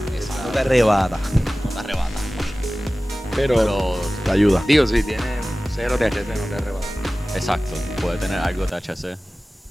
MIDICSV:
0, 0, Header, 1, 7, 480
1, 0, Start_track
1, 0, Key_signature, 5, "minor"
1, 0, Tempo, 465116
1, 77, Time_signature, 4, 2, 24, 8
1, 8973, End_track
2, 0, Start_track
2, 0, Title_t, "Analog synth pad"
2, 0, Program_c, 0, 89
2, 0, Note_on_c, 0, 59, 81
2, 0, Note_on_c, 0, 68, 95
2, 2810, Note_on_c, 0, 82, 88
2, 2840, Note_off_c, 0, 68, 0
2, 6652, Note_on_c, 0, 75, 91
2, 6679, Note_off_c, 0, 82, 0
2, 8973, Note_off_c, 0, 59, 0
2, 8973, Note_off_c, 0, 75, 0
2, 8973, End_track
3, 0, Start_track
3, 0, Title_t, "Ambient pad"
3, 0, Program_c, 1, 92
3, 0, Note_on_c, 1, 56, 87
3, 0, Note_on_c, 1, 63, 75
3, 0, Note_on_c, 1, 70, 76
3, 0, Note_on_c, 1, 75, 97
3, 1988, Note_off_c, 1, 75, 0
3, 1999, Note_on_c, 1, 71, 94
3, 5828, Note_off_c, 1, 71, 0
3, 5838, Note_on_c, 1, 75, 89
3, 8973, Note_off_c, 1, 56, 0
3, 8973, Note_off_c, 1, 63, 0
3, 8973, Note_off_c, 1, 70, 0
3, 8973, Note_off_c, 1, 75, 0
3, 8973, End_track
4, 0, Start_track
4, 0, Title_t, "Horn section"
4, 0, Program_c, 2, 61
4, 3198, Note_on_c, 2, 58, 90
4, 3198, Note_on_c, 2, 59, 93
4, 3198, Note_on_c, 2, 63, 86
4, 3198, Note_on_c, 2, 68, 86
4, 3198, Note_on_c, 2, 70, 98
4, 3299, Note_off_c, 2, 58, 0
4, 3299, Note_off_c, 2, 59, 0
4, 3299, Note_off_c, 2, 63, 0
4, 3299, Note_off_c, 2, 68, 0
4, 3299, Note_off_c, 2, 70, 0
4, 5598, Note_on_c, 2, 59, 79
4, 5598, Note_on_c, 2, 68, 68
4, 5598, Note_on_c, 2, 71, 78
4, 5599, Note_on_c, 2, 63, 72
4, 5699, Note_off_c, 2, 59, 0
4, 5699, Note_off_c, 2, 63, 0
4, 5699, Note_off_c, 2, 68, 0
4, 5699, Note_off_c, 2, 71, 0
4, 7038, Note_on_c, 2, 58, 102
4, 7038, Note_on_c, 2, 59, 97
4, 7038, Note_on_c, 2, 63, 83
4, 7038, Note_on_c, 2, 68, 85
4, 7038, Note_on_c, 2, 70, 111
4, 7139, Note_off_c, 2, 58, 0
4, 7139, Note_off_c, 2, 59, 0
4, 7139, Note_off_c, 2, 63, 0
4, 7139, Note_off_c, 2, 68, 0
4, 7139, Note_off_c, 2, 70, 0
4, 8973, End_track
5, 0, Start_track
5, 0, Title_t, "Kalimba"
5, 0, Program_c, 3, 108
5, 0, Note_on_c, 3, 66, 91
5, 124, Note_off_c, 3, 66, 0
5, 463, Note_on_c, 3, 63, 92
5, 604, Note_off_c, 3, 63, 0
5, 798, Note_on_c, 3, 61, 93
5, 891, Note_off_c, 3, 61, 0
5, 943, Note_on_c, 3, 61, 73
5, 1004, Note_off_c, 3, 61, 0
5, 2718, Note_on_c, 3, 68, 98
5, 2893, Note_off_c, 3, 68, 0
5, 3823, Note_on_c, 3, 66, 93
5, 3964, Note_off_c, 3, 66, 0
5, 4544, Note_on_c, 3, 63, 91
5, 4619, Note_off_c, 3, 63, 0
5, 4638, Note_on_c, 3, 63, 98
5, 5023, Note_off_c, 3, 63, 0
5, 6558, Note_on_c, 3, 68, 98
5, 6733, Note_off_c, 3, 68, 0
5, 7663, Note_on_c, 3, 66, 97
5, 7804, Note_off_c, 3, 66, 0
5, 8143, Note_on_c, 3, 63, 95
5, 8284, Note_off_c, 3, 63, 0
5, 8479, Note_on_c, 3, 61, 97
5, 8571, Note_off_c, 3, 61, 0
5, 8623, Note_on_c, 3, 61, 75
5, 8684, Note_off_c, 3, 61, 0
5, 8973, End_track
6, 0, Start_track
6, 0, Title_t, "Detuned saw bass"
6, 0, Program_c, 4, 39
6, 78, Note_on_c, 4, 32, 99
6, 303, Note_off_c, 4, 32, 0
6, 318, Note_on_c, 4, 32, 98
6, 439, Note_off_c, 4, 32, 0
6, 463, Note_on_c, 4, 32, 101
6, 680, Note_off_c, 4, 32, 0
6, 703, Note_on_c, 4, 32, 98
6, 920, Note_off_c, 4, 32, 0
6, 943, Note_on_c, 4, 32, 97
6, 1400, Note_off_c, 4, 32, 0
6, 1423, Note_on_c, 4, 35, 94
6, 1503, Note_off_c, 4, 35, 0
6, 1998, Note_on_c, 4, 32, 93
6, 2223, Note_off_c, 4, 32, 0
6, 2238, Note_on_c, 4, 32, 101
6, 2360, Note_off_c, 4, 32, 0
6, 2383, Note_on_c, 4, 32, 100
6, 2600, Note_off_c, 4, 32, 0
6, 2623, Note_on_c, 4, 32, 96
6, 2840, Note_off_c, 4, 32, 0
6, 2863, Note_on_c, 4, 32, 98
6, 3079, Note_off_c, 4, 32, 0
6, 3343, Note_on_c, 4, 32, 93
6, 3560, Note_off_c, 4, 32, 0
6, 3583, Note_on_c, 4, 32, 96
6, 3903, Note_off_c, 4, 32, 0
6, 3918, Note_on_c, 4, 32, 92
6, 4142, Note_off_c, 4, 32, 0
6, 4159, Note_on_c, 4, 32, 106
6, 4280, Note_off_c, 4, 32, 0
6, 4303, Note_on_c, 4, 32, 103
6, 4520, Note_off_c, 4, 32, 0
6, 4543, Note_on_c, 4, 32, 99
6, 4760, Note_off_c, 4, 32, 0
6, 5263, Note_on_c, 4, 32, 94
6, 5480, Note_off_c, 4, 32, 0
6, 5504, Note_on_c, 4, 32, 94
6, 5583, Note_off_c, 4, 32, 0
6, 5599, Note_on_c, 4, 32, 100
6, 5823, Note_off_c, 4, 32, 0
6, 5838, Note_on_c, 4, 32, 94
6, 6063, Note_off_c, 4, 32, 0
6, 6078, Note_on_c, 4, 32, 96
6, 6200, Note_off_c, 4, 32, 0
6, 6223, Note_on_c, 4, 32, 97
6, 6440, Note_off_c, 4, 32, 0
6, 6463, Note_on_c, 4, 32, 93
6, 6680, Note_off_c, 4, 32, 0
6, 6703, Note_on_c, 4, 32, 98
6, 6920, Note_off_c, 4, 32, 0
6, 7183, Note_on_c, 4, 32, 97
6, 7400, Note_off_c, 4, 32, 0
6, 7423, Note_on_c, 4, 32, 95
6, 7743, Note_off_c, 4, 32, 0
6, 7758, Note_on_c, 4, 32, 94
6, 7983, Note_off_c, 4, 32, 0
6, 7998, Note_on_c, 4, 32, 100
6, 8119, Note_off_c, 4, 32, 0
6, 8143, Note_on_c, 4, 32, 100
6, 8360, Note_off_c, 4, 32, 0
6, 8383, Note_on_c, 4, 32, 100
6, 8600, Note_off_c, 4, 32, 0
6, 8624, Note_on_c, 4, 32, 101
6, 8840, Note_off_c, 4, 32, 0
6, 8863, Note_on_c, 4, 32, 104
6, 8973, Note_off_c, 4, 32, 0
6, 8973, End_track
7, 0, Start_track
7, 0, Title_t, "Drums"
7, 73, Note_on_c, 9, 51, 95
7, 78, Note_on_c, 9, 36, 108
7, 176, Note_off_c, 9, 51, 0
7, 181, Note_off_c, 9, 36, 0
7, 223, Note_on_c, 9, 46, 59
7, 224, Note_on_c, 9, 38, 44
7, 318, Note_off_c, 9, 46, 0
7, 318, Note_on_c, 9, 46, 112
7, 325, Note_on_c, 9, 51, 64
7, 328, Note_off_c, 9, 38, 0
7, 421, Note_off_c, 9, 46, 0
7, 428, Note_off_c, 9, 51, 0
7, 554, Note_on_c, 9, 38, 118
7, 557, Note_on_c, 9, 51, 82
7, 558, Note_off_c, 9, 38, 0
7, 558, Note_on_c, 9, 36, 116
7, 558, Note_on_c, 9, 38, 124
7, 660, Note_off_c, 9, 51, 0
7, 661, Note_off_c, 9, 36, 0
7, 661, Note_off_c, 9, 38, 0
7, 788, Note_on_c, 9, 38, 99
7, 798, Note_on_c, 9, 46, 108
7, 802, Note_on_c, 9, 51, 89
7, 891, Note_off_c, 9, 38, 0
7, 902, Note_off_c, 9, 46, 0
7, 905, Note_off_c, 9, 51, 0
7, 941, Note_on_c, 9, 51, 39
7, 1038, Note_on_c, 9, 36, 107
7, 1044, Note_off_c, 9, 51, 0
7, 1044, Note_on_c, 9, 51, 62
7, 1141, Note_off_c, 9, 36, 0
7, 1147, Note_off_c, 9, 51, 0
7, 1180, Note_on_c, 9, 51, 82
7, 1184, Note_on_c, 9, 38, 108
7, 1278, Note_on_c, 9, 46, 93
7, 1283, Note_off_c, 9, 51, 0
7, 1287, Note_off_c, 9, 38, 0
7, 1288, Note_on_c, 9, 51, 38
7, 1381, Note_off_c, 9, 46, 0
7, 1392, Note_off_c, 9, 51, 0
7, 1422, Note_on_c, 9, 51, 67
7, 1423, Note_on_c, 9, 36, 56
7, 1514, Note_on_c, 9, 38, 119
7, 1518, Note_off_c, 9, 36, 0
7, 1518, Note_off_c, 9, 51, 0
7, 1518, Note_on_c, 9, 36, 115
7, 1518, Note_on_c, 9, 51, 85
7, 1521, Note_off_c, 9, 38, 0
7, 1521, Note_on_c, 9, 38, 108
7, 1621, Note_off_c, 9, 36, 0
7, 1621, Note_off_c, 9, 51, 0
7, 1625, Note_off_c, 9, 38, 0
7, 1670, Note_on_c, 9, 51, 35
7, 1756, Note_on_c, 9, 38, 105
7, 1757, Note_on_c, 9, 46, 111
7, 1763, Note_off_c, 9, 51, 0
7, 1763, Note_on_c, 9, 51, 75
7, 1859, Note_off_c, 9, 38, 0
7, 1861, Note_off_c, 9, 46, 0
7, 1866, Note_off_c, 9, 51, 0
7, 1902, Note_on_c, 9, 38, 47
7, 1997, Note_on_c, 9, 49, 76
7, 1998, Note_on_c, 9, 36, 110
7, 2001, Note_on_c, 9, 51, 100
7, 2005, Note_off_c, 9, 38, 0
7, 2101, Note_off_c, 9, 36, 0
7, 2101, Note_off_c, 9, 49, 0
7, 2104, Note_off_c, 9, 51, 0
7, 2141, Note_on_c, 9, 38, 44
7, 2235, Note_on_c, 9, 51, 68
7, 2237, Note_on_c, 9, 46, 109
7, 2244, Note_off_c, 9, 38, 0
7, 2338, Note_off_c, 9, 51, 0
7, 2341, Note_off_c, 9, 46, 0
7, 2473, Note_on_c, 9, 51, 83
7, 2474, Note_on_c, 9, 38, 126
7, 2478, Note_on_c, 9, 36, 115
7, 2479, Note_off_c, 9, 38, 0
7, 2479, Note_on_c, 9, 38, 109
7, 2577, Note_off_c, 9, 51, 0
7, 2581, Note_off_c, 9, 36, 0
7, 2582, Note_off_c, 9, 38, 0
7, 2630, Note_on_c, 9, 51, 44
7, 2713, Note_off_c, 9, 51, 0
7, 2713, Note_on_c, 9, 51, 74
7, 2718, Note_on_c, 9, 46, 110
7, 2817, Note_off_c, 9, 51, 0
7, 2821, Note_off_c, 9, 46, 0
7, 2958, Note_on_c, 9, 36, 122
7, 2967, Note_on_c, 9, 51, 87
7, 3061, Note_off_c, 9, 36, 0
7, 3071, Note_off_c, 9, 51, 0
7, 3108, Note_on_c, 9, 38, 48
7, 3192, Note_on_c, 9, 51, 77
7, 3198, Note_on_c, 9, 46, 106
7, 3211, Note_off_c, 9, 38, 0
7, 3295, Note_off_c, 9, 51, 0
7, 3301, Note_off_c, 9, 46, 0
7, 3344, Note_on_c, 9, 51, 38
7, 3434, Note_on_c, 9, 38, 121
7, 3438, Note_on_c, 9, 36, 112
7, 3440, Note_off_c, 9, 38, 0
7, 3440, Note_on_c, 9, 38, 112
7, 3441, Note_off_c, 9, 51, 0
7, 3441, Note_on_c, 9, 51, 81
7, 3541, Note_off_c, 9, 36, 0
7, 3543, Note_off_c, 9, 38, 0
7, 3545, Note_off_c, 9, 51, 0
7, 3677, Note_on_c, 9, 46, 109
7, 3678, Note_on_c, 9, 38, 42
7, 3681, Note_on_c, 9, 51, 71
7, 3781, Note_off_c, 9, 38, 0
7, 3781, Note_off_c, 9, 46, 0
7, 3784, Note_off_c, 9, 51, 0
7, 3918, Note_on_c, 9, 36, 112
7, 3926, Note_on_c, 9, 51, 92
7, 4021, Note_off_c, 9, 36, 0
7, 4029, Note_off_c, 9, 51, 0
7, 4063, Note_on_c, 9, 46, 64
7, 4064, Note_on_c, 9, 38, 50
7, 4156, Note_on_c, 9, 51, 69
7, 4157, Note_off_c, 9, 46, 0
7, 4157, Note_on_c, 9, 46, 116
7, 4167, Note_off_c, 9, 38, 0
7, 4259, Note_off_c, 9, 51, 0
7, 4260, Note_off_c, 9, 46, 0
7, 4394, Note_on_c, 9, 38, 127
7, 4398, Note_on_c, 9, 36, 124
7, 4402, Note_on_c, 9, 51, 88
7, 4405, Note_off_c, 9, 38, 0
7, 4405, Note_on_c, 9, 38, 110
7, 4501, Note_off_c, 9, 36, 0
7, 4506, Note_off_c, 9, 51, 0
7, 4508, Note_off_c, 9, 38, 0
7, 4635, Note_on_c, 9, 51, 74
7, 4638, Note_on_c, 9, 46, 114
7, 4738, Note_off_c, 9, 51, 0
7, 4741, Note_off_c, 9, 46, 0
7, 4878, Note_on_c, 9, 36, 127
7, 4878, Note_on_c, 9, 51, 90
7, 4981, Note_off_c, 9, 36, 0
7, 4982, Note_off_c, 9, 51, 0
7, 5028, Note_on_c, 9, 38, 60
7, 5117, Note_on_c, 9, 46, 99
7, 5120, Note_on_c, 9, 51, 65
7, 5131, Note_off_c, 9, 38, 0
7, 5221, Note_off_c, 9, 46, 0
7, 5223, Note_off_c, 9, 51, 0
7, 5263, Note_on_c, 9, 36, 67
7, 5354, Note_on_c, 9, 38, 122
7, 5354, Note_on_c, 9, 51, 96
7, 5358, Note_off_c, 9, 36, 0
7, 5358, Note_off_c, 9, 38, 0
7, 5358, Note_on_c, 9, 36, 117
7, 5358, Note_on_c, 9, 38, 109
7, 5457, Note_off_c, 9, 51, 0
7, 5461, Note_off_c, 9, 36, 0
7, 5461, Note_off_c, 9, 38, 0
7, 5500, Note_on_c, 9, 51, 40
7, 5591, Note_off_c, 9, 51, 0
7, 5591, Note_on_c, 9, 51, 67
7, 5598, Note_on_c, 9, 46, 116
7, 5694, Note_off_c, 9, 51, 0
7, 5701, Note_off_c, 9, 46, 0
7, 5743, Note_on_c, 9, 38, 48
7, 5838, Note_on_c, 9, 36, 110
7, 5841, Note_on_c, 9, 51, 87
7, 5846, Note_off_c, 9, 38, 0
7, 5941, Note_off_c, 9, 36, 0
7, 5944, Note_off_c, 9, 51, 0
7, 5985, Note_on_c, 9, 38, 48
7, 6078, Note_on_c, 9, 46, 112
7, 6079, Note_on_c, 9, 51, 74
7, 6088, Note_off_c, 9, 38, 0
7, 6181, Note_off_c, 9, 46, 0
7, 6183, Note_off_c, 9, 51, 0
7, 6314, Note_on_c, 9, 38, 123
7, 6316, Note_off_c, 9, 38, 0
7, 6316, Note_on_c, 9, 38, 127
7, 6318, Note_on_c, 9, 36, 123
7, 6319, Note_on_c, 9, 51, 81
7, 6419, Note_off_c, 9, 38, 0
7, 6421, Note_off_c, 9, 36, 0
7, 6422, Note_off_c, 9, 51, 0
7, 6461, Note_on_c, 9, 51, 41
7, 6558, Note_on_c, 9, 46, 116
7, 6560, Note_off_c, 9, 51, 0
7, 6560, Note_on_c, 9, 51, 78
7, 6661, Note_off_c, 9, 46, 0
7, 6663, Note_off_c, 9, 51, 0
7, 6798, Note_on_c, 9, 36, 126
7, 6798, Note_on_c, 9, 51, 81
7, 6901, Note_off_c, 9, 36, 0
7, 6901, Note_off_c, 9, 51, 0
7, 6939, Note_on_c, 9, 38, 43
7, 7038, Note_on_c, 9, 46, 108
7, 7039, Note_on_c, 9, 51, 69
7, 7042, Note_off_c, 9, 38, 0
7, 7141, Note_off_c, 9, 46, 0
7, 7142, Note_off_c, 9, 51, 0
7, 7178, Note_on_c, 9, 51, 37
7, 7270, Note_on_c, 9, 38, 121
7, 7274, Note_off_c, 9, 38, 0
7, 7274, Note_on_c, 9, 38, 126
7, 7275, Note_off_c, 9, 51, 0
7, 7275, Note_on_c, 9, 51, 90
7, 7278, Note_on_c, 9, 36, 116
7, 7377, Note_off_c, 9, 38, 0
7, 7378, Note_off_c, 9, 51, 0
7, 7381, Note_off_c, 9, 36, 0
7, 7511, Note_on_c, 9, 38, 43
7, 7518, Note_on_c, 9, 46, 119
7, 7522, Note_on_c, 9, 51, 66
7, 7614, Note_off_c, 9, 38, 0
7, 7621, Note_off_c, 9, 46, 0
7, 7625, Note_off_c, 9, 51, 0
7, 7757, Note_on_c, 9, 51, 88
7, 7758, Note_on_c, 9, 36, 110
7, 7860, Note_off_c, 9, 51, 0
7, 7861, Note_off_c, 9, 36, 0
7, 7903, Note_on_c, 9, 46, 66
7, 7906, Note_on_c, 9, 38, 45
7, 7998, Note_off_c, 9, 46, 0
7, 7998, Note_on_c, 9, 46, 113
7, 8006, Note_on_c, 9, 51, 73
7, 8009, Note_off_c, 9, 38, 0
7, 8101, Note_off_c, 9, 46, 0
7, 8109, Note_off_c, 9, 51, 0
7, 8234, Note_on_c, 9, 38, 118
7, 8234, Note_on_c, 9, 51, 89
7, 8238, Note_off_c, 9, 38, 0
7, 8238, Note_on_c, 9, 36, 119
7, 8238, Note_on_c, 9, 38, 107
7, 8337, Note_off_c, 9, 51, 0
7, 8341, Note_off_c, 9, 36, 0
7, 8342, Note_off_c, 9, 38, 0
7, 8471, Note_on_c, 9, 51, 73
7, 8478, Note_on_c, 9, 46, 115
7, 8575, Note_off_c, 9, 51, 0
7, 8581, Note_off_c, 9, 46, 0
7, 8714, Note_on_c, 9, 51, 94
7, 8718, Note_on_c, 9, 36, 127
7, 8817, Note_off_c, 9, 51, 0
7, 8821, Note_off_c, 9, 36, 0
7, 8864, Note_on_c, 9, 38, 58
7, 8967, Note_off_c, 9, 38, 0
7, 8973, End_track
0, 0, End_of_file